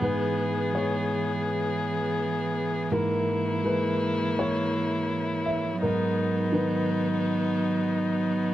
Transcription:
Already playing: B3
0.01 G#2 E3 G#4 B4
0.73 G#3 C#5
2.91 G#2 A#3 E4 A#4
3.64 G#3 B4
4.39 C#5
5.46 E5
5.81 G#2 F#3 B3 D#4 A#4
6.52 D#3 B4

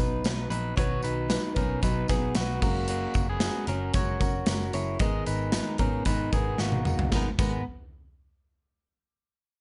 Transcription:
Already playing: D#4 B4
0.00 B1 F#3 B3 D#4
0.24 B1 F#3 B3 D#4 B4, snare, closed hi-hat, tambourine
0.50 A#1 D#4 B4, closed hi-hat, tambourine
0.76 B1 B2 D#3 F#3 B3 D#4 F#4 B4 C#5, kick, closed hi-hat, tambourine
1.03 B1 D#4 B4, closed hi-hat, tambourine
1.28 F#3 B3 D#4 B4, snare, closed hi-hat, tambourine
1.55 B1 F#3 B3 C#4 D#4 A#4 B4, kick, closed hi-hat, tambourine
1.82 B1 F#3 B3 D#4 B4, kick, closed hi-hat, tambourine
2.08 B1 B3 D#4 G#4 B4, kick, snare, closed hi-hat, tambourine
2.12 F#3 B3
2.35 B1 F#3 B3 D#4 F#4, snare, closed hi-hat, tambourine
2.40 B4
2.62 F#1 F#3 G#3 A#3 C#4 F#4 A#4, kick, tambourine, crash
2.88 A#3 F#4, closed hi-hat
3.14 F#1, kick, closed hi-hat, tambourine
3.29 B3 G#4
3.40 G#3 C#4 F#4, snare, closed hi-hat, tambourine
3.44 A#4
3.67 F#1 C#4 F#4 A#4, closed hi-hat, tambourine
3.71 C#4
3.94 F#1 G#3 C#4 F#4 A#4 C#5, kick, closed hi-hat, tambourine
4.19 F#1 C#4 F#4 A#4, kick, closed hi-hat, tambourine
4.46 F#1 G#3 C#4 F#4 A#4, snare, closed hi-hat, tambourine
4.73 F#1 E4 C#5, closed hi-hat, tambourine
4.99 G#1 G#2 D#3 G#3 B3 D#4 G#4 A#4 D#5, kick, closed hi-hat, tambourine
5.26 G#1 D#4 B4, closed hi-hat, tambourine
5.52 G#3 B3 D#4 A#4, snare, closed hi-hat, tambourine
5.78 G#1 G#3 B3 C#4 D#4 A#4, kick, closed hi-hat
6.05 G#1 G#3 B3 D#4 B4, kick, closed hi-hat, tambourine
6.09 A#4
6.33 G#1 G#3 B3 D#4 G#4 A#4, kick, closed hi-hat, tambourine
6.58 G#1 G#3 A#3 B3 D#4 F#4 A#4, snare, tambourine
6.72 high tom
6.85 F#1 A#3 F#4, mid tom, tambourine
6.99 floor tom
7.12 G#1 G#2 D#3 G#3 B3 D#4 A#4, kick, snare, tambourine
7.38 G#1 G#2 D#3 G#3 B3 D#4 A#4, kick, crash, tambourine

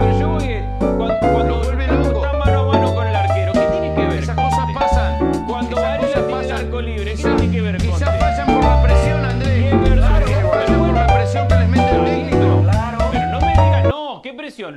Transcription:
Already playing: F#3 B3 C#4 A4 B4 C#5 G5
0.00 G1
0.39 closed hi-hat
0.80 F#3 B3 C#4 A4 D5, open hi-hat
1.07 E5, muted upright bass stroke
1.22 C#2 D3 B3 C#4 F4 G#4 B4 F5, open hi-hat
1.63 closed hi-hat
1.89 D3 B3 C#4 F4
2.04 C#5, closed hi-hat
2.33 D5
2.44 F#2 A4 C#5 F#5, open hi-hat
2.72 E3 A3 C#4 F#4 C#5 E5 A5
2.86 closed hi-hat
3.13 G5, open hi-hat
3.28 E5, open hi-hat
3.54 E2 G4 A#4 D#5, snare, ride
3.68 D#2
3.97 F3 C#4 D#4 G4
4.10 open hi-hat
4.38 G5
4.51 A#5, closed hi-hat
4.78 C#5 F#5 A5, muted upright bass stroke
4.92 D2, open hi-hat
5.20 E3 C#4 D4 F#4
5.33 closed hi-hat
5.47 snare
5.61 snare
5.75 E5, open hi-hat
6.01 C#5, muted upright bass stroke, snare
6.15 D2 F#4 A4 D5, open hi-hat
6.57 closed hi-hat
6.98 open hi-hat
7.24 F3 A#3 D4 A4
7.38 F2, ride
7.79 E2, hi-hat pedal, ride
8.06 E5, ride
8.20 D2 F5, ride
8.47 E3 A#3 D4 A4 G5, muted upright bass stroke, snare
8.62 C2 D5 E5 A5, ride
8.88 G4 A#4 D5, kick, crash
9.03 A#1, hi-hat pedal
9.30 ride
9.44 F#1, ride
9.72 F3 A3 E4 G4
9.84 F1, ride
10.25 G1, hi-hat pedal, ride
10.44 D#5
10.52 G4 A4 E5, muted upright bass stroke
10.67 C2 F3 A3 E4 G4, ride
10.95 F5
11.08 G2 B4 D5 G5, ride
11.36 F5
11.49 F2 E5, hi-hat pedal, ride
11.76 B4 D5 G5, snare, ride
11.90 E2 F3 B3 E4 A4
12.32 G2 E3 B3 D4 F#4, ride
12.72 D2, hi-hat pedal, ride
12.99 E5, kick, ride
13.13 E2 F#5, snare
13.40 G5, kick, ride
13.54 F#2 C#5 E5 A#5, ride
13.84 E4 A#4 C#5

